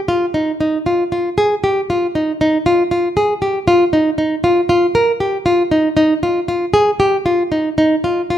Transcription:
0, 0, Header, 1, 2, 480
1, 0, Start_track
1, 0, Tempo, 511509
1, 1298, Time_signature, 7, 3, 24, 8
1, 6084, Tempo, 520833
1, 7831, End_track
2, 0, Start_track
2, 0, Title_t, "Nylon-string guitar"
2, 0, Program_c, 0, 24
2, 79, Note_on_c, 0, 65, 74
2, 236, Note_off_c, 0, 65, 0
2, 321, Note_on_c, 0, 63, 72
2, 479, Note_off_c, 0, 63, 0
2, 568, Note_on_c, 0, 63, 72
2, 725, Note_off_c, 0, 63, 0
2, 810, Note_on_c, 0, 65, 64
2, 967, Note_off_c, 0, 65, 0
2, 1052, Note_on_c, 0, 65, 62
2, 1208, Note_off_c, 0, 65, 0
2, 1292, Note_on_c, 0, 68, 77
2, 1448, Note_off_c, 0, 68, 0
2, 1536, Note_on_c, 0, 67, 67
2, 1691, Note_off_c, 0, 67, 0
2, 1782, Note_on_c, 0, 65, 77
2, 1935, Note_off_c, 0, 65, 0
2, 2020, Note_on_c, 0, 63, 72
2, 2173, Note_off_c, 0, 63, 0
2, 2262, Note_on_c, 0, 63, 80
2, 2414, Note_off_c, 0, 63, 0
2, 2497, Note_on_c, 0, 65, 72
2, 2650, Note_off_c, 0, 65, 0
2, 2734, Note_on_c, 0, 65, 67
2, 2888, Note_off_c, 0, 65, 0
2, 2972, Note_on_c, 0, 68, 81
2, 3126, Note_off_c, 0, 68, 0
2, 3208, Note_on_c, 0, 67, 68
2, 3362, Note_off_c, 0, 67, 0
2, 3449, Note_on_c, 0, 65, 81
2, 3602, Note_off_c, 0, 65, 0
2, 3688, Note_on_c, 0, 63, 76
2, 3841, Note_off_c, 0, 63, 0
2, 3924, Note_on_c, 0, 63, 77
2, 4078, Note_off_c, 0, 63, 0
2, 4165, Note_on_c, 0, 65, 72
2, 4319, Note_off_c, 0, 65, 0
2, 4404, Note_on_c, 0, 65, 74
2, 4558, Note_off_c, 0, 65, 0
2, 4645, Note_on_c, 0, 70, 82
2, 4799, Note_off_c, 0, 70, 0
2, 4883, Note_on_c, 0, 67, 70
2, 5038, Note_off_c, 0, 67, 0
2, 5121, Note_on_c, 0, 65, 78
2, 5276, Note_off_c, 0, 65, 0
2, 5362, Note_on_c, 0, 63, 72
2, 5517, Note_off_c, 0, 63, 0
2, 5598, Note_on_c, 0, 63, 81
2, 5754, Note_off_c, 0, 63, 0
2, 5846, Note_on_c, 0, 65, 75
2, 6000, Note_off_c, 0, 65, 0
2, 6084, Note_on_c, 0, 65, 76
2, 6236, Note_off_c, 0, 65, 0
2, 6316, Note_on_c, 0, 68, 87
2, 6470, Note_off_c, 0, 68, 0
2, 6557, Note_on_c, 0, 67, 73
2, 6710, Note_off_c, 0, 67, 0
2, 6797, Note_on_c, 0, 65, 74
2, 6950, Note_off_c, 0, 65, 0
2, 7036, Note_on_c, 0, 63, 71
2, 7191, Note_off_c, 0, 63, 0
2, 7278, Note_on_c, 0, 63, 73
2, 7434, Note_off_c, 0, 63, 0
2, 7520, Note_on_c, 0, 65, 72
2, 7676, Note_off_c, 0, 65, 0
2, 7761, Note_on_c, 0, 65, 68
2, 7831, Note_off_c, 0, 65, 0
2, 7831, End_track
0, 0, End_of_file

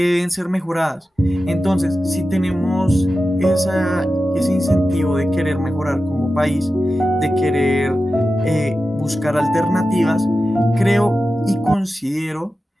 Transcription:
0, 0, Header, 1, 2, 480
1, 0, Start_track
1, 0, Tempo, 1181102
1, 477, Time_signature, 3, 2, 24, 8
1, 477, Tempo, 1132075
1, 1437, Tempo, 1219512
1, 2397, Tempo, 1138520
1, 3357, Tempo, 1255230
1, 3837, Tempo, 1151631
1, 4317, Tempo, 1102941
1, 4831, End_track
2, 0, Start_track
2, 0, Title_t, "Grand piano"
2, 0, Program_c, 0, 0
2, 481, Note_on_c, 0, 42, 35
2, 543, Control_c, 0, 64, 127
2, 603, Note_on_c, 0, 75, 29
2, 727, Note_on_c, 0, 61, 31
2, 797, Note_off_c, 0, 75, 0
2, 847, Note_on_c, 0, 63, 25
2, 917, Note_off_c, 0, 61, 0
2, 964, Note_off_c, 0, 63, 0
2, 964, Note_on_c, 0, 61, 36
2, 1085, Note_on_c, 0, 58, 30
2, 1150, Note_off_c, 0, 61, 0
2, 1181, Note_off_c, 0, 42, 0
2, 1199, Note_off_c, 0, 58, 0
2, 1199, Note_on_c, 0, 42, 47
2, 1204, Control_c, 0, 64, 0
2, 1275, Control_c, 0, 64, 127
2, 1319, Note_on_c, 0, 75, 36
2, 1437, Note_on_c, 0, 73, 61
2, 1441, Note_on_c, 0, 61, 41
2, 1510, Note_off_c, 0, 75, 0
2, 1561, Note_on_c, 0, 63, 34
2, 1632, Note_off_c, 0, 61, 0
2, 1683, Note_off_c, 0, 63, 0
2, 1685, Note_on_c, 0, 61, 33
2, 1810, Note_on_c, 0, 59, 31
2, 1882, Note_off_c, 0, 61, 0
2, 1913, Note_off_c, 0, 42, 0
2, 1923, Note_on_c, 0, 75, 50
2, 1927, Note_off_c, 0, 73, 0
2, 1930, Note_off_c, 0, 59, 0
2, 1933, Note_on_c, 0, 42, 34
2, 1934, Control_c, 0, 64, 0
2, 2003, Control_c, 0, 64, 127
2, 2049, Note_on_c, 0, 70, 29
2, 2165, Note_on_c, 0, 61, 28
2, 2237, Note_off_c, 0, 70, 0
2, 2282, Note_on_c, 0, 63, 24
2, 2352, Note_off_c, 0, 61, 0
2, 2397, Note_on_c, 0, 61, 29
2, 2398, Note_off_c, 0, 63, 0
2, 2516, Note_on_c, 0, 58, 26
2, 2594, Note_off_c, 0, 61, 0
2, 2638, Note_on_c, 0, 61, 31
2, 2714, Note_off_c, 0, 58, 0
2, 2762, Note_on_c, 0, 66, 27
2, 2834, Note_off_c, 0, 61, 0
2, 2870, Note_on_c, 0, 78, 52
2, 2880, Note_on_c, 0, 61, 27
2, 2882, Note_off_c, 0, 75, 0
2, 2954, Note_off_c, 0, 66, 0
2, 3002, Note_on_c, 0, 66, 31
2, 3071, Note_off_c, 0, 61, 0
2, 3119, Note_on_c, 0, 58, 26
2, 3190, Note_off_c, 0, 66, 0
2, 3238, Note_on_c, 0, 66, 27
2, 3309, Note_off_c, 0, 58, 0
2, 3343, Note_off_c, 0, 42, 0
2, 3348, Note_on_c, 0, 76, 51
2, 3350, Note_off_c, 0, 78, 0
2, 3353, Note_on_c, 0, 45, 35
2, 3358, Note_off_c, 0, 66, 0
2, 3365, Control_c, 0, 64, 0
2, 3435, Control_c, 0, 64, 127
2, 3471, Note_on_c, 0, 71, 31
2, 3591, Note_on_c, 0, 61, 29
2, 3668, Note_off_c, 0, 71, 0
2, 3721, Note_on_c, 0, 63, 24
2, 3789, Note_off_c, 0, 61, 0
2, 3831, Note_on_c, 0, 81, 59
2, 3833, Note_off_c, 0, 76, 0
2, 3836, Note_on_c, 0, 61, 31
2, 3840, Note_off_c, 0, 63, 0
2, 3963, Note_on_c, 0, 57, 29
2, 4036, Note_off_c, 0, 61, 0
2, 4080, Note_on_c, 0, 61, 36
2, 4154, Note_off_c, 0, 57, 0
2, 4199, Note_on_c, 0, 64, 29
2, 4269, Note_off_c, 0, 61, 0
2, 4299, Note_off_c, 0, 45, 0
2, 4314, Note_off_c, 0, 81, 0
2, 4314, Note_on_c, 0, 77, 60
2, 4316, Note_off_c, 0, 64, 0
2, 4320, Note_on_c, 0, 46, 37
2, 4326, Control_c, 0, 64, 0
2, 4383, Control_c, 0, 64, 127
2, 4436, Note_on_c, 0, 70, 31
2, 4555, Note_on_c, 0, 61, 31
2, 4629, Note_off_c, 0, 70, 0
2, 4684, Note_on_c, 0, 63, 28
2, 4748, Note_off_c, 0, 61, 0
2, 4784, Note_off_c, 0, 46, 0
2, 4796, Note_off_c, 0, 77, 0
2, 4796, Note_on_c, 0, 78, 61
2, 4800, Note_on_c, 0, 39, 38
2, 4801, Note_off_c, 0, 63, 0
2, 4806, Control_c, 0, 64, 0
2, 4831, Note_off_c, 0, 39, 0
2, 4831, Note_off_c, 0, 78, 0
2, 4831, End_track
0, 0, End_of_file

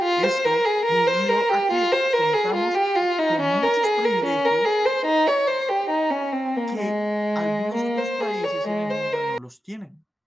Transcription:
0, 0, Header, 1, 2, 480
1, 0, Start_track
1, 0, Key_signature, -4, "major"
1, 0, Tempo, 837989
1, 18, Time_signature, 4, 2, 24, 8
1, 3378, Tempo, 927357
1, 5181, End_track
2, 0, Start_track
2, 0, Title_t, "Violin"
2, 0, Program_c, 0, 40
2, 15, Note_on_c, 0, 65, 68
2, 132, Note_off_c, 0, 65, 0
2, 133, Note_on_c, 0, 72, 57
2, 252, Note_off_c, 0, 72, 0
2, 257, Note_on_c, 0, 70, 61
2, 373, Note_on_c, 0, 68, 56
2, 374, Note_off_c, 0, 70, 0
2, 486, Note_on_c, 0, 70, 65
2, 492, Note_off_c, 0, 68, 0
2, 607, Note_off_c, 0, 70, 0
2, 615, Note_on_c, 0, 72, 59
2, 734, Note_off_c, 0, 72, 0
2, 736, Note_on_c, 0, 70, 56
2, 855, Note_on_c, 0, 67, 57
2, 856, Note_off_c, 0, 70, 0
2, 976, Note_off_c, 0, 67, 0
2, 980, Note_on_c, 0, 65, 68
2, 1096, Note_off_c, 0, 65, 0
2, 1099, Note_on_c, 0, 72, 61
2, 1218, Note_off_c, 0, 72, 0
2, 1220, Note_on_c, 0, 70, 61
2, 1338, Note_off_c, 0, 70, 0
2, 1339, Note_on_c, 0, 68, 57
2, 1456, Note_off_c, 0, 68, 0
2, 1456, Note_on_c, 0, 65, 62
2, 1573, Note_off_c, 0, 65, 0
2, 1575, Note_on_c, 0, 67, 59
2, 1694, Note_on_c, 0, 65, 56
2, 1696, Note_off_c, 0, 67, 0
2, 1819, Note_off_c, 0, 65, 0
2, 1824, Note_on_c, 0, 63, 60
2, 1947, Note_on_c, 0, 61, 67
2, 1949, Note_off_c, 0, 63, 0
2, 2070, Note_off_c, 0, 61, 0
2, 2079, Note_on_c, 0, 70, 60
2, 2197, Note_off_c, 0, 70, 0
2, 2198, Note_on_c, 0, 68, 59
2, 2314, Note_off_c, 0, 68, 0
2, 2317, Note_on_c, 0, 70, 56
2, 2430, Note_on_c, 0, 61, 60
2, 2432, Note_off_c, 0, 70, 0
2, 2544, Note_off_c, 0, 61, 0
2, 2548, Note_on_c, 0, 70, 54
2, 2663, Note_off_c, 0, 70, 0
2, 2664, Note_on_c, 0, 68, 55
2, 2779, Note_off_c, 0, 68, 0
2, 2779, Note_on_c, 0, 72, 53
2, 2894, Note_on_c, 0, 63, 68
2, 2895, Note_off_c, 0, 72, 0
2, 3010, Note_off_c, 0, 63, 0
2, 3020, Note_on_c, 0, 73, 57
2, 3135, Note_on_c, 0, 72, 47
2, 3136, Note_off_c, 0, 73, 0
2, 3256, Note_off_c, 0, 72, 0
2, 3259, Note_on_c, 0, 67, 44
2, 3374, Note_on_c, 0, 63, 47
2, 3380, Note_off_c, 0, 67, 0
2, 3485, Note_on_c, 0, 61, 42
2, 3487, Note_off_c, 0, 63, 0
2, 3601, Note_on_c, 0, 60, 41
2, 3604, Note_off_c, 0, 61, 0
2, 3722, Note_off_c, 0, 60, 0
2, 3723, Note_on_c, 0, 58, 36
2, 3839, Note_on_c, 0, 56, 47
2, 3845, Note_off_c, 0, 58, 0
2, 4321, Note_off_c, 0, 56, 0
2, 4331, Note_on_c, 0, 58, 41
2, 4450, Note_off_c, 0, 58, 0
2, 4454, Note_on_c, 0, 72, 37
2, 4572, Note_on_c, 0, 68, 36
2, 4573, Note_off_c, 0, 72, 0
2, 4692, Note_off_c, 0, 68, 0
2, 4694, Note_on_c, 0, 73, 37
2, 4813, Note_on_c, 0, 56, 39
2, 4814, Note_off_c, 0, 73, 0
2, 4932, Note_off_c, 0, 56, 0
2, 4932, Note_on_c, 0, 72, 40
2, 5051, Note_on_c, 0, 70, 36
2, 5056, Note_off_c, 0, 72, 0
2, 5176, Note_off_c, 0, 70, 0
2, 5181, End_track
0, 0, End_of_file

